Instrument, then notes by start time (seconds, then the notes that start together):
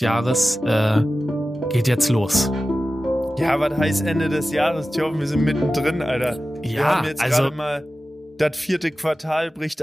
felt piano
Already playing: G2 D4
0.31 B4
0.62 D4
0.96 D3
1.28 D4
1.62 B4
1.98 D4
2.34 C2
2.69 E4
3.04 C5
3.41 E4
3.78 G2
4.16 E4
4.54 C5
4.95 E4
5.34 D2
5.41 D3
5.48 D4
5.55 F4
5.62 A4
5.69 F5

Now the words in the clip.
Jahres äh, geht jetzt los. Ja, was heißt Ende des Jahres? Tjoffen, wir sind mittendrin, Alter. Ja, wir haben jetzt also gerade mal das vierte Quartal bricht